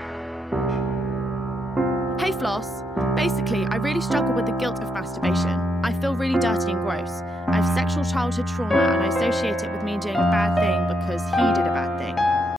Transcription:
0.52 2.92 C2 soft
1.77 2.92 C4 soft
1.77 2.92 F4 soft
2.97 5.18 C2 soft
4.10 5.18 C4 soft
4.10 5.18 E4 soft
5.23 7.44 F2 soft
6.34 7.44 C4 soft
6.34 7.44 F4 soft
7.48 10.13 F2 soft
8.71 10.14 C4 soft
8.71 10.14 E4 soft
8.71 9.17 C#5 medium
9.16 10.16 C5 soft
10.15 12.56 F2 soft
10.15 10.58 F5 soft
10.57 11.32 D#5 soft
11.33 11.40 G5 soft
11.38 12.56 C4 soft
11.38 12.56 F4 soft
11.38 12.19 F5 soft
12.17 12.56 G#5 medium

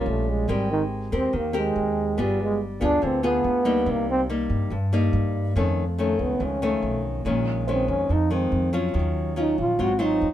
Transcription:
0.00 0.46 A#2 medium
0.00 0.45 G3 medium
0.00 0.11 A#3 medium
0.00 0.45 C#4 medium
0.00 0.46 F4 medium
0.06 0.45 A#1 medium
0.06 0.31 A3 medium
0.30 0.52 G#3 medium
0.48 1.08 G#1 medium
0.48 0.70 G3 medium
0.48 1.31 G#3 soft
0.48 1.09 C4 soft
0.48 1.09 G4 soft
0.48 1.09 A#4 medium
0.71 0.83 D#3 medium
1.12 1.32 D#2 medium
1.12 1.51 C4 medium
1.12 1.39 C4 medium
1.12 1.51 G4 medium
1.12 1.51 A#4 medium
1.33 1.73 D#2 medium
1.33 2.15 D#3 soft
1.38 1.56 A#3 medium
1.53 2.23 G#3 medium
1.53 2.14 C4 medium
1.53 2.14 G4 medium
1.53 2.14 A#4 medium
1.76 2.15 D#2 medium
2.18 2.77 G1 medium
2.18 3.00 G3 medium
2.18 2.60 B3 medium
2.18 2.60 F4 medium
2.18 2.60 G#4 medium
2.22 2.41 G3 medium
2.42 2.60 G#3 medium
2.81 3.01 D2 medium
2.81 3.20 B3 medium
2.81 3.07 D4 medium
2.81 3.20 F4 medium
2.81 3.20 G#4 medium
3.02 3.42 D2 medium
3.02 3.84 D3 medium
3.02 3.24 C4 medium
3.23 3.62 B3 medium
3.23 3.93 B3 medium
3.23 3.62 F4 medium
3.23 3.62 G#4 medium
3.44 3.84 D2 medium
3.65 4.28 G3 medium
3.65 4.28 A#3 medium
3.65 4.29 D#4 medium
3.86 4.46 C2 medium
3.86 4.69 C3 soft
3.91 4.10 A#3 medium
4.10 4.22 C4 medium
4.30 4.71 G3 soft
4.30 4.71 A#3 soft
4.30 4.72 D#4 medium
4.50 4.70 G2 medium
4.70 5.10 G2 medium
4.70 5.54 G2 medium
4.93 5.53 G3 medium
4.93 5.53 A#3 medium
4.93 5.53 D#4 medium
5.13 5.53 G2 medium
5.56 6.15 F2 medium
5.56 6.38 F2 medium
5.56 5.83 D#3 medium
5.56 5.84 A3 soft
5.56 5.83 C#4 medium
5.98 6.58 D#3 medium
5.98 6.59 A3 soft
5.98 6.59 C#4 medium
6.03 6.23 A3 medium
6.19 6.39 C#2 medium
6.19 6.46 B3 medium
6.40 6.80 C#2 medium
6.40 7.23 F2 soft
6.45 6.66 C#4 medium
6.62 7.22 D#3 medium
6.62 7.22 A3 medium
6.62 7.05 A3 medium
6.62 7.22 C#4 medium
6.82 7.22 B1 medium
7.25 7.84 A#1 medium
7.25 8.08 A#2 medium
7.25 7.64 D#3 soft
7.25 7.65 G#3 medium
7.25 7.65 C#4 medium
7.67 8.10 D#3 soft
7.67 8.10 G#3 soft
7.67 8.10 C#4 medium
7.67 8.83 C5 soft
7.72 7.88 C4 medium
7.88 8.08 F2 medium
7.88 8.14 C#4 medium
8.09 8.49 F2 medium
8.09 8.93 F2 medium
8.09 8.34 D#4 medium
8.31 8.70 D#3 medium
8.31 8.70 G#3 medium
8.31 8.74 C4 medium
8.52 8.91 F2 medium
8.73 9.33 F#3 medium
8.73 9.33 C#4 medium
8.73 9.34 F4 medium
8.94 9.54 D#2 medium
8.94 9.77 D#3 medium
9.36 9.77 F#3 medium
9.36 9.77 C#4 soft
9.36 9.58 D#4 medium
9.36 9.78 F4 medium
9.58 9.78 A#1 medium
9.58 9.83 F4 medium
9.79 10.18 G#1 medium
9.79 10.33 G#2 medium
9.79 9.91 F#3 medium
9.79 9.92 C4 medium
9.79 9.92 F4 medium
9.79 10.04 F#4 medium
9.99 10.33 F#3 medium
9.99 10.33 C4 medium
9.99 10.33 D#4 medium
9.99 10.33 F4 medium
10.21 10.33 D#2 medium

